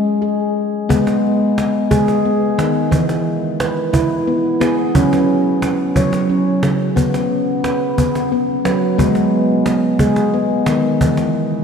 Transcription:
0.00 0.14 G#3 medium
0.22 0.90 G#4 medium
0.89 1.67 G#3 medium
0.89 1.57 B3 medium
0.89 cajon bass medium
1.07 cajon slap soft
1.58 cajon slap soft
1.91 2.42 G#3 medium
1.91 2.25 G#4 medium
1.91 cajon bass soft
2.08 cajon slap soft
2.25 2.93 B3 medium
2.58 2.84 D#3 medium
2.58 cajon slap soft
2.75 cajon slap soft
2.91 3.69 E3 medium
2.91 cajon bass medium
3.09 cajon slap soft
3.60 4.28 B4 medium
3.60 cajon slap medium
3.93 4.45 E4 medium
3.93 cajon bass medium
4.27 4.59 B3 medium
4.61 4.87 B3 medium
4.61 4.95 G#4 medium
4.61 cajon slap medium
4.78 cajon slap soft
4.95 5.72 F#3 medium
4.95 5.63 C#4 medium
4.95 cajon bass medium
5.13 cajon slap soft
5.62 cajon slap medium
5.96 6.47 F#3 medium
5.96 6.30 C#5 medium
5.96 cajon bass medium
6.13 cajon slap soft
6.30 6.97 C#4 medium
6.63 6.89 C#3 medium
6.63 cajon slap medium
6.96 7.73 B3 medium
6.96 cajon bass soft
7.14 cajon slap soft
7.64 8.32 B4 medium
7.64 cajon slap soft
7.81 cajon slap soft
7.98 8.31 B3 medium
7.98 cajon bass soft
8.15 cajon slap soft
8.32 8.66 B3 medium
8.32 cajon slap soft
8.65 8.91 F#3 medium
8.65 8.99 B4 medium
8.65 cajon slap soft
8.98 9.75 G#3 medium
8.98 9.66 B3 medium
8.98 cajon bass medium
9.15 cajon slap soft
9.66 cajon slap soft
9.99 10.51 G#3 medium
9.99 10.34 G#4 medium
9.99 cajon bass soft
10.16 cajon slap soft
10.34 11.01 B3 medium
10.66 10.93 D#3 medium
10.66 cajon slap medium
10.83 cajon slap soft
11.01 11.63 E3 medium
11.01 cajon bass medium
11.17 cajon slap soft

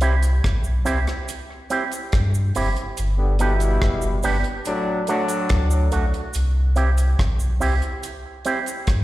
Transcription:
0.00 0.41 C2 loud
0.00 0.14 C4 medium
0.00 0.14 E4 loud
0.00 0.14 G4 medium
0.00 closed hi-hat medium
0.00 cabasa soft
0.22 closed hi-hat medium
0.22 cabasa medium
0.44 0.64 A1 loud
0.44 kick loud
0.44 cross-stick loud
0.44 closed hi-hat medium
0.64 0.86 B1 medium
0.64 cabasa soft
0.85 1.07 C2 medium
0.85 0.98 C4 medium
0.85 0.98 E4 medium
0.85 0.98 G4 medium
0.85 closed hi-hat medium
0.85 cabasa medium
1.07 cross-stick medium
1.07 closed hi-hat medium
1.28 closed hi-hat medium
1.28 cabasa medium
1.70 1.83 C4 medium
1.70 1.83 E4 medium
1.70 1.83 G4 medium
1.70 closed hi-hat medium
1.70 cabasa medium
1.92 closed hi-hat medium
1.92 cabasa medium
2.12 2.52 G2 medium
2.12 kick loud
2.12 cross-stick loud
2.12 closed hi-hat medium
2.34 cabasa medium
2.55 2.76 F#1 medium
2.55 2.68 C4 medium
2.55 2.68 E4 medium
2.55 2.68 G4 medium
2.55 open hi-hat medium
2.55 cabasa medium
2.76 closed hi-hat medium
2.97 3.78 G1 loud
2.97 closed hi-hat medium
2.97 cabasa medium
3.17 3.35 D3 medium
3.17 3.35 B3 medium
3.17 3.35 G4 medium
3.39 4.20 B2 medium
3.39 4.19 G3 medium
3.39 3.52 B3 medium
3.39 3.52 D4 medium
3.39 4.20 E4 medium
3.39 3.52 G4 medium
3.39 closed hi-hat medium
3.39 cabasa soft
3.60 closed hi-hat medium
3.60 cabasa medium
3.82 4.02 E1 medium
3.82 kick medium
3.82 cross-stick loud
3.82 closed hi-hat medium
4.02 4.23 F#1 medium
4.02 cabasa medium
4.23 4.44 G1 medium
4.23 4.36 B3 medium
4.23 4.36 D4 medium
4.23 4.36 G4 medium
4.23 open hi-hat medium
4.23 cabasa medium
4.44 closed hi-hat medium
4.65 5.00 A2 medium
4.65 5.00 F#3 medium
4.65 5.00 D4 medium
4.65 closed hi-hat medium
4.65 cabasa medium
5.07 5.88 A2 medium
5.07 5.88 F#3 medium
5.07 5.21 A3 medium
5.07 5.88 D4 loud
5.07 5.21 D4 medium
5.07 5.21 F#4 medium
5.07 closed hi-hat medium
5.07 cabasa medium
5.28 closed hi-hat medium
5.28 cabasa medium
5.49 5.90 D2 medium
5.49 kick loud
5.49 cross-stick loud
5.49 closed hi-hat medium
5.71 cabasa medium
5.92 6.13 B1 medium
5.92 6.04 A3 medium
5.92 6.05 D4 medium
5.92 6.05 F#4 medium
5.92 closed hi-hat medium
5.92 cabasa medium
6.14 closed hi-hat medium
6.34 7.15 C2 loud
6.34 closed hi-hat medium
6.34 cabasa medium
6.76 6.89 C4 medium
6.76 6.89 E4 medium
6.76 6.89 G4 medium
6.76 closed hi-hat medium
6.76 cabasa soft
6.98 closed hi-hat medium
6.98 cabasa medium
7.19 7.39 A1 medium
7.19 kick medium
7.19 cross-stick medium
7.19 closed hi-hat medium
7.40 7.60 B1 medium
7.40 cabasa medium
7.60 7.82 C2 medium
7.60 7.73 C4 medium
7.60 7.73 E4 medium
7.60 7.74 G4 medium
7.60 open hi-hat medium
7.60 cabasa medium
7.82 closed hi-hat soft
8.03 closed hi-hat medium
8.03 cabasa medium
8.45 8.58 C4 medium
8.45 8.58 E4 medium
8.45 8.58 G4 medium
8.45 closed hi-hat medium
8.45 cabasa soft
8.66 closed hi-hat medium
8.66 cabasa medium
8.87 9.03 G2 medium
8.87 kick loud
8.87 cross-stick loud
8.87 closed hi-hat medium

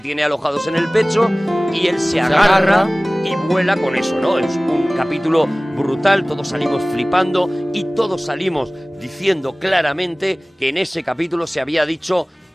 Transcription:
0.56 0.77 C5 medium
0.75 1.66 E2 medium
0.75 1.02 B4 medium
1.02 1.67 A4 medium
1.21 2.11 G3 medium
1.21 1.47 G4 medium
1.48 1.67 F4 medium
1.67 2.11 E2 medium
1.67 2.12 E4 medium
1.92 2.37 G4 medium
2.13 3.28 E2 medium
2.13 2.84 E4 medium
2.39 3.30 G4 medium
2.58 3.48 G3 medium
2.84 3.04 A4 medium
3.05 3.30 B4 medium
3.30 3.50 E2 medium
3.30 3.50 C5 medium
3.50 4.43 F3 medium
3.50 3.95 C4 soft
3.50 4.22 D4 soft
3.50 3.76 B4 medium
3.76 3.96 A4 medium
3.96 4.93 C4 medium
3.96 4.42 G4 medium
4.22 4.67 F4 medium
4.43 5.41 F3 medium
4.43 5.19 E4 medium
4.68 5.19 F4 medium
4.90 6.48 F2 medium
4.90 5.41 D5 medium
5.20 6.48 F4 soft
5.41 6.49 D3 medium
5.41 6.48 A3 soft
5.94 6.24 B2 medium
6.25 6.50 C3 medium
6.51 10.38 D3 medium
6.56 10.43 D4 medium
6.61 10.48 F4 medium
6.66 10.49 D5 medium

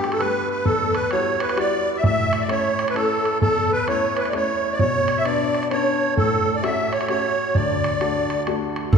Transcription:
0.00 0.62 G2 medium
0.00 0.18 G3 soft
0.00 0.18 A3 soft
0.00 0.19 B3 medium
0.00 0.13 G4 medium
0.00 bodhran medium
0.12 0.21 A4 medium
0.12 bodhran medium
0.19 0.64 G3 soft
0.19 0.65 A3 soft
0.19 0.65 B3 medium
0.19 0.49 B4 medium
0.19 bodhran medium
0.50 0.65 B4 medium
0.65 1.99 E2 medium
0.65 0.95 A4 medium
0.65 bodhran medium
0.94 1.10 B4 medium
0.94 bodhran medium
1.11 1.55 G3 soft
1.11 1.55 E4 soft
1.11 1.56 F#4 medium
1.11 1.41 C#5 medium
1.11 bodhran medium
1.40 1.58 B4 medium
1.40 bodhran medium
1.49 bodhran medium
1.56 2.01 G3 medium
1.56 2.02 E4 soft
1.56 2.02 F#4 medium
1.56 1.97 D5 loud
1.56 bodhran medium
1.97 2.03 E5 medium
2.04 3.37 A2 medium
2.04 2.43 E5 loud
2.04 bodhran medium
2.33 bodhran medium
2.41 2.50 D5 medium
2.48 2.93 A3 soft
2.48 2.93 C#4 soft
2.48 2.94 E4 medium
2.48 2.88 C#5 medium
2.48 bodhran medium
2.79 bodhran medium
2.88 2.95 B4 medium
2.88 bodhran medium
2.94 3.39 A3 medium
2.94 3.40 C#4 soft
2.94 3.40 E4 soft
2.94 3.38 A4 medium
2.94 bodhran medium
3.25 bodhran soft
3.42 4.75 E2 medium
3.42 3.72 A4 loud
3.42 bodhran medium
3.72 3.87 B4 medium
3.88 4.31 A3 soft
3.88 4.32 C#4 soft
3.88 4.32 E4 medium
3.88 4.18 C#5 medium
3.88 bodhran medium
4.17 4.29 B4 medium
4.17 bodhran medium
4.25 4.34 D5 medium
4.25 bodhran soft
4.33 4.78 A3 soft
4.33 4.78 C#4 soft
4.33 4.78 E4 medium
4.33 4.73 C#5 medium
4.33 bodhran medium
4.72 4.80 D5 medium
4.79 6.13 B2 medium
4.79 5.18 C#5 medium
4.79 bodhran medium
5.08 bodhran medium
5.17 5.26 E5 medium
5.25 5.69 B3 soft
5.25 5.70 D4 medium
5.25 5.68 D5 medium
5.25 bodhran medium
5.54 bodhran medium
5.63 bodhran medium
5.71 6.16 B3 medium
5.71 6.16 C#4 soft
5.71 6.16 D4 medium
5.71 6.14 C#5 medium
5.71 bodhran medium
6.17 7.51 A2 medium
6.17 6.56 A4 medium
6.17 bodhran medium
6.55 6.63 D5 medium
6.62 7.07 A3 soft
6.62 7.07 C#4 soft
6.62 7.08 F#4 medium
6.62 6.93 E5 medium
6.62 bodhran medium
6.92 7.07 C#5 medium
6.92 bodhran medium
7.01 bodhran medium
7.08 7.53 A3 soft
7.08 7.54 C#4 soft
7.08 7.54 F#4 medium
7.08 7.56 C#5 medium
7.08 bodhran medium
7.55 8.89 D2 medium
7.55 8.43 D5 medium
7.55 bodhran medium
7.84 bodhran medium
8.01 8.45 A3 soft
8.01 8.45 D4 soft
8.01 8.45 F#4 medium
8.01 bodhran medium
8.30 bodhran medium
8.47 8.92 A3 soft
8.47 8.91 D4 soft
8.47 8.92 F#4 medium
8.47 bodhran medium
8.76 bodhran medium
8.93 8.98 D2 loud
8.93 8.98 D3 medium
8.93 8.98 A4 medium
8.93 bodhran medium

